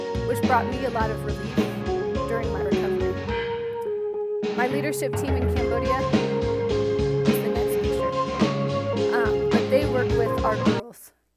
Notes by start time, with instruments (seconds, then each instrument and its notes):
Already playing: tonewheel organ F#3 C#4 A#4, reed electric piano C#4 F#4 A#4 C#5
0.01 closed hi-hat
0.15 fingered electric bass A#1, kick, closed hi-hat
0.29 fingered electric bass G#1
0.43 fingered electric bass F#1, reed electric piano C#4 F#4 G#4 C#5, snare, closed hi-hat
0.50 reed electric piano A#4
0.72 fingered electric bass C2, kick, closed hi-hat
0.87 snare
1.00 fingered electric bass C#2, reed electric piano C#3 C#4 F4 G#4 C#5, tonewheel organ F3 G#4, kick, closed hi-hat
1.29 kick, closed hi-hat
1.43 fingered electric bass C2, snare, closed hi-hat
1.57 fingered electric bass A#1, reed electric piano C#4 F4 G#4 C#5, snare, closed hi-hat
1.86 fingered electric bass C2, tonewheel organ F#4, kick, closed hi-hat
2.01 tonewheel organ G#4
2.15 fingered electric bass C#2, reed electric piano C#4 F4 G#4 C#5, tonewheel organ C5, kick, closed hi-hat
2.43 fingered electric bass D#2, tonewheel organ A#4, kick, closed hi-hat
2.58 tonewheel organ G#4
2.71 fingered electric bass C#2, reed electric piano C#4 F4 G#4 C#5, tonewheel organ F#4, snare, closed hi-hat
3.00 fingered electric bass F#1, tonewheel organ F#3 A#4, reed electric piano C#4 F#4 A#4 C#5, kick, closed hi-hat
3.15 snare
3.27 tonewheel organ A#4, kick, crash
3.85 tonewheel organ G#4
4.14 tonewheel organ G#4
4.43 snare
4.57 snare
4.71 high tom
5.13 mid tom
5.28 tonewheel organ G#4, floor tom
5.42 floor tom
5.56 fingered electric bass C#2, reed electric piano C#3 C#4 F4 G#4 C5, tonewheel organ F3 C#4 C5, kick, closed hi-hat
5.72 tonewheel organ C5
5.85 kick, closed hi-hat, tambourine
5.99 fingered electric bass C#2, snare, closed hi-hat
6.13 fingered electric bass C#3, reed electric piano C#4 F4 G#4 C5, tonewheel organ A#4, snare, clap, closed hi-hat, tambourine
6.41 fingered electric bass G#1, kick, closed hi-hat, tambourine
6.69 fingered electric bass G#1, reed electric piano C#4 D#4 G#4 C5, tonewheel organ G#4, kick, closed hi-hat, tambourine
6.77 reed electric piano F4
6.84 closed hi-hat
6.98 fingered electric bass C#3, kick, closed hi-hat, tambourine
7.26 reed electric piano C#4 F4 G#4 C5, snare, clap, closed hi-hat, tambourine
7.55 fingered electric bass C2, tonewheel organ G#4, kick, closed hi-hat, tambourine
7.70 snare
7.82 fingered electric bass C#2, reed electric piano C#3 C#4 F4 G#4 B4, tonewheel organ F5, kick, closed hi-hat, tambourine
7.90 reed electric piano C5
7.99 tonewheel organ C5
8.12 closed hi-hat
8.26 fingered electric bass C#2, snare, closed hi-hat
8.35 reed electric piano C#4, tonewheel organ C5
8.39 fingered electric bass C#3, reed electric piano F4 G#4 C#5, tonewheel organ C#5, snare, clap, closed hi-hat, tambourine
8.68 fingered electric bass G#1, closed hi-hat, tambourine
8.93 reed electric piano C#4 F4 G#4 C5, tonewheel organ A#4, tambourine
8.97 tonewheel organ G#4, closed hi-hat
9.25 fingered electric bass C2, kick, closed hi-hat, tambourine
9.40 fingered electric bass C#2
9.52 fingered electric bass G#1, reed electric piano C#4 E4 G#4 C5, snare, clap, closed hi-hat, tambourine
9.59 reed electric piano F4
9.80 fingered electric bass A1, tonewheel organ G#4, kick, closed hi-hat, tambourine
9.97 snare
10.09 fingered electric bass A#1, reed electric piano A#2 C#4 F4 G#4 A#4, tonewheel organ C#3 A#3 G#4, kick, closed hi-hat, tambourine
10.26 tonewheel organ C5
10.38 kick, closed hi-hat
10.51 fingered electric bass A#1, snare, closed hi-hat
10.61 tonewheel organ C5
10.65 fingered electric bass A#2, reed electric piano C4 F4 G#4 A#4, tonewheel organ A#4, snare, clap, closed hi-hat, tambourine
10.72 reed electric piano C#4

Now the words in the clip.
which brought me a lot of relief during my recovery. My leadership team in Cambodia is the next picture, um, but they work with our girls